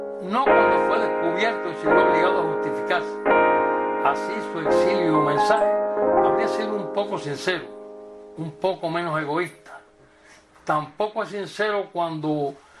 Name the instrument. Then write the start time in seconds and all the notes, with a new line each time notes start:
grand piano
Already playing: D#3 G#3 C#4
0.46 G#3 C4 D#4 F4
0.51 A#4
1.86 G#3 C4 D4 F4
1.91 A#4
1.95 D#4
3.26 G#3 C4 D4 F4
3.31 A#4
3.35 D#4
4.65 G#3 C4 D#4 F4
4.70 C5
5.14 C6
5.37 G#5
5.61 D#5
5.97 G#3
6.02 C4
6.07 D#4
6.12 F4
6.17 G4